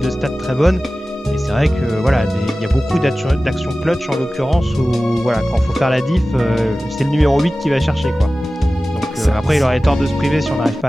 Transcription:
Already playing: fingered electric bass B1, tine electric piano G#3 C#4 D#4 G#4 B4, string section D#5 D#6
0.03 tine electric piano F#4, closed hi-hat
0.25 closed hi-hat
0.44 closed hi-hat
0.66 muted fingered electric bass stroke, kick, closed hi-hat
0.85 cross-stick, closed hi-hat
1.07 closed hi-hat
1.25 fingered electric bass C#2, tine electric piano G#4, closed hi-hat
1.47 closed hi-hat
1.66 fingered electric bass E2, tine electric piano D#3 G#3 F#4 A#4, string section E5 E6, kick, closed hi-hat
1.89 muted fingered electric bass stroke, closed hi-hat
2.07 fingered electric bass F#2, tine electric piano B4, kick, closed hi-hat
2.30 closed hi-hat
2.48 cross-stick, closed hi-hat
2.70 kick, closed hi-hat
2.89 fingered electric bass G#2, tine electric piano F#4, cross-stick, closed hi-hat
3.11 closed hi-hat
3.29 fingered electric bass D#2, tine electric piano F#3 C#4 F4, string section D#5 D#6, kick, closed hi-hat
3.52 closed hi-hat
3.71 closed hi-hat
3.94 muted fingered electric bass stroke, closed hi-hat
4.12 tine electric piano A#4, cross-stick, closed hi-hat
4.34 closed hi-hat
4.53 fingered electric bass F#1, tine electric piano A#2 G#3 F4, string section C#5 C#6, kick, closed hi-hat
4.75 closed hi-hat
4.93 closed hi-hat
5.17 muted fingered electric bass stroke, closed hi-hat
5.34 fingered electric bass A#1, closed hi-hat
5.57 kick, closed hi-hat
5.75 tine electric piano B4, cross-stick, closed hi-hat
5.98 closed hi-hat
6.17 fingered electric bass B1, tine electric piano G#3 C#4 D#4, string section A#4 A#5, kick, cross-stick, closed hi-hat
6.38 tine electric piano D#5, closed hi-hat
6.57 closed hi-hat
6.80 closed hi-hat
6.98 closed hi-hat
7.20 tine electric piano C#5, muted fingered electric bass stroke, kick, closed hi-hat
7.39 cross-stick, closed hi-hat
7.61 closed hi-hat
7.80 fingered electric bass D#2, closed hi-hat
8.02 tine electric piano B4, closed hi-hat
8.20 fingered electric bass C#2, tine electric piano F3 B3 D#4, string section G#4 G#5, kick, closed hi-hat
8.43 muted fingered electric bass stroke, cross-stick, closed hi-hat
8.62 fingered electric bass F2, kick, closed hi-hat
8.84 closed hi-hat
9.02 cross-stick, closed hi-hat
9.24 kick, closed hi-hat
9.43 fingered electric bass F1, open hi-hat
9.65 closed hi-hat
9.83 fingered electric bass F#1, tine electric piano G#3 A#3 C#4 F4 C#5, string section A#4 A#5, kick, crash
10.06 closed hi-hat
10.24 closed hi-hat
10.46 tine electric piano D#4 D#5, closed hi-hat
10.66 snare, closed hi-hat

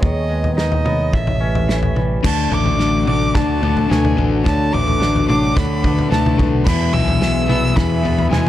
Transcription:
Already playing: analog synth pad G#4
0.01 fingered electric bass D#2, clean electric guitar D#3, analog synth pad D#3 B3 D#5, vibraphone C#5, violin D#5, kick, floor tom
0.29 clean electric guitar G#3, vibraphone B4
0.44 floor tom
0.57 clean electric guitar D#4, violin D#5, snare
0.72 floor tom
0.85 clean electric guitar B3, vibraphone C#5, mid tom
1.12 fingered electric bass A1, clean electric guitar A2, analog synth pad E3 A3 G4 C#5, violin E5, kick
1.27 floor tom, mid tom
1.39 clean electric guitar C#4, vibraphone B4
1.55 floor tom
1.68 clean electric guitar E3, snare
1.83 floor tom
1.95 clean electric guitar G3, vibraphone B4, mid tom
2.23 fingered electric bass D2, overdriven electric guitar D3 A3 D4, analog synth pad D4 F#4 A4 F#5, violin A5, kick, snare, floor tom, crash
2.51 fingered electric bass A1, overdriven electric guitar D3 A3 D4, violin D6, floor tom
2.66 floor tom
2.79 overdriven electric guitar D3 A3 D4, vibraphone D5, snare
3.07 overdriven electric guitar D3 A3 D4, violin D6, mid tom
3.34 fingered electric bass D2, overdriven electric guitar D3 A3 D4, vibraphone D5, violin A5, kick, snare, floor tom
3.62 overdriven electric guitar D3 A3 D4, floor tom
3.77 floor tom
3.89 fingered electric bass D2, overdriven electric guitar D3 A3 D4, vibraphone B4, violin G#5, snare, mid tom
4.05 floor tom, mid tom
4.16 fingered electric bass A1, overdriven electric guitar D3 A3 D4, floor tom
4.44 fingered electric bass D2, overdriven electric guitar D3 A3 D4, vibraphone C#5, violin A5, kick, snare, floor tom
4.72 fingered electric bass A1, overdriven electric guitar D3 A3 D4, vibraphone B4, violin D6, floor tom
4.88 floor tom
5.00 overdriven electric guitar D3 A3 D4, snare
5.16 floor tom
5.28 overdriven electric guitar D3 A3 D4, vibraphone C#5, violin D6, mid tom
5.55 fingered electric bass D2, overdriven electric guitar D3 A3 D4, violin B5, kick, snare, floor tom
5.83 overdriven electric guitar D3 A3 D4, vibraphone B4, kick, floor tom
5.99 floor tom
6.10 fingered electric bass D2, overdriven electric guitar D3 A3 D4, violin A5, snare, mid tom
6.26 floor tom, mid tom
6.37 fingered electric bass B1, overdriven electric guitar D3 A3 D4, vibraphone B4, kick, floor tom, mid tom
6.65 overdriven electric guitar E2 B2 E3, fingered electric bass E2, analog synth pad E4 G#4 B4 E5, vibraphone E5, violin B5, kick, snare, floor tom, crash
6.93 fingered electric bass B1, overdriven electric guitar E2 B2 E3, clean electric guitar G#3, violin E6, floor tom
7.08 floor tom
7.20 overdriven electric guitar E2 B2 E3, vibraphone E5, snare
7.47 overdriven electric guitar E2 B2 E3, clean electric guitar B3, violin E6, mid tom
7.75 overdriven electric guitar E2 B2 E3, fingered electric bass E2, vibraphone E5, violin B5, kick, snare, floor tom
8.03 overdriven electric guitar E2 B2 E3, clean electric guitar B3, floor tom
8.19 floor tom
8.30 overdriven electric guitar E2 B2 E3, fingered electric bass E2, clean electric guitar G#3, vibraphone B4, violin G#5, snare, mid tom

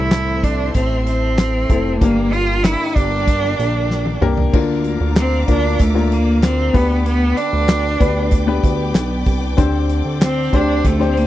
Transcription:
Already playing: analog synth bass C2, upright piano A2 E3 A3 C4 E4 A4, cello E4, string section A4 C5 E5 C6
0.11 snare, clap, closed hi-hat
0.43 cello D4, kick, closed hi-hat
0.74 analog synth bass A1, cello C4, kick, closed hi-hat
1.06 cello C4, closed hi-hat
1.38 snare, clap, closed hi-hat
1.70 analog synth bass F1, upright piano A3 C4 E4 A4, kick, closed hi-hat
2.00 analog synth bass G1, upright piano G2 D3 A#3 D4 G4 A#4, cello A#3, string section A#4 D5 G5 D6, kick, closed hi-hat
2.32 cello F4, closed hi-hat
2.63 cello E4, snare, clap, closed hi-hat
2.95 analog synth bass G1, cello D4, kick, closed hi-hat
3.27 kick, closed hi-hat
3.44 snare
3.59 analog synth bass A#1, closed hi-hat
3.90 snare
4.06 high tom
4.21 analog synth bass C2, upright piano A#3 D4 G4 A#4, mid tom
4.37 floor tom
4.53 analog synth bass D2, upright piano D3 A#3 D4 F4 A#4, string section D5 F5 A#5 D6, kick, crash
4.84 closed hi-hat
5.00 analog synth bass D2
5.16 cello C4, snare, clap, closed hi-hat
5.48 analog synth bass D2, upright piano A#3 D4 F4 A#4, cello D4, kick, closed hi-hat
5.79 analog synth bass D2, cello A3, kick, closed hi-hat
5.94 upright piano A#3 D4 F4 A#4, snare
6.12 cello A#3, closed hi-hat
6.43 cello C4, snare, clap, closed hi-hat
6.72 analog synth bass D2, upright piano D3 B3 D4 G4 B4, cello B3, string section B4 D5 G5 D6, kick, open hi-hat
7.05 cello B3, closed hi-hat
7.37 cello D4, closed hi-hat
7.53 analog synth bass D2
7.69 snare, clap, closed hi-hat
8.00 analog synth bass D2, upright piano B3 D4 G4 B4, kick, closed hi-hat
8.31 kick, closed hi-hat
8.47 upright piano B3 D4 G4 B4
8.63 analog synth bass D2, kick, closed hi-hat
8.94 analog synth bass B1, snare, clap, closed hi-hat
9.26 analog synth bass C2, kick, open hi-hat
9.57 analog synth bass D2, upright piano D3 C4 D4 G4 C5, string section C5, kick, closed hi-hat
9.89 closed hi-hat
10.05 analog synth bass D2
10.22 cello C4, snare, clap, closed hi-hat
10.52 analog synth bass D2, upright piano C4 D4 G4 C5, cello D4, kick, closed hi-hat
10.84 analog synth bass D2, cello A3, kick, closed hi-hat
11.00 upright piano C4 D4 G4 C5, snare
11.10 cello C4
11.17 cello A#3, closed hi-hat

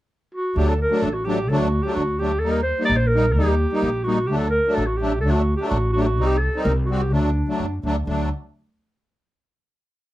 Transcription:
0.34 clarinet F#4
0.56 upright bass D2, accordion F#3 A3 D4, clarinet G4
0.69 clarinet A4
0.82 clarinet A#4
0.90 accordion F#3 A3 D4
1.02 upright bass A1, clarinet A4
1.13 clarinet F#4
1.25 accordion F#3 A3 D4, clarinet G4
1.49 upright bass D2, accordion F#3 A3 D4, clarinet A4
1.58 clarinet F#4
1.82 accordion F#3 A3 D4, clarinet G4
1.95 upright bass D2, clarinet F#4
2.19 accordion F#3 A3 D4, clarinet G4
2.39 upright bass D#2, clarinet A4
2.44 accordion G3 A#3 D#4
2.51 clarinet A#4
2.63 clarinet C5
2.79 accordion G3 A#3 D#4
2.85 clarinet D5
2.89 upright bass A#1
2.96 clarinet C5
3.07 clarinet A#4
3.14 accordion G3 A#3 D#4
3.32 upright bass D#2, clarinet G4
3.37 accordion G3 A#3 D#4
3.72 accordion G3 A#3 D#4
3.82 upright bass A#1
4.04 accordion G3 A#3 D#4, clarinet F#4
4.27 upright bass D2, accordion F#3 A3, clarinet G4
4.31 accordion D4
4.38 clarinet A4
4.50 clarinet A#4
4.67 accordion F#3 A3 D4
4.74 upright bass A1, clarinet A4
4.86 clarinet F#4
4.96 clarinet G4
5.01 accordion F#3 A3 D4
5.21 upright bass D2, accordion F#3, clarinet A4
5.25 accordion A3 D4
5.30 clarinet F#4
5.56 clarinet G4
5.60 accordion F#3 A3 D4
5.68 upright bass A1, clarinet F#4
5.93 accordion F#3 A3 D4, clarinet F#4
6.01 clarinet G4
6.06 clarinet F#4
6.18 upright bass C2, accordion G3 C4 D#4
6.26 clarinet G4
6.38 clarinet A4
6.55 accordion G3 C4 D#4
6.63 upright bass C2, clarinet A#4
6.86 accordion G3, clarinet F#4
6.91 accordion C4 F#4, clarinet G4
6.99 clarinet G4
7.12 upright bass D2, accordion F#3 A3 D4, clarinet D4
7.48 accordion F#3 A3 D4
7.60 upright bass F#2
7.83 upright bass D2, accordion F#3 A3 D4
8.06 upright bass D2, accordion F#3 A3 D4, clarinet D4

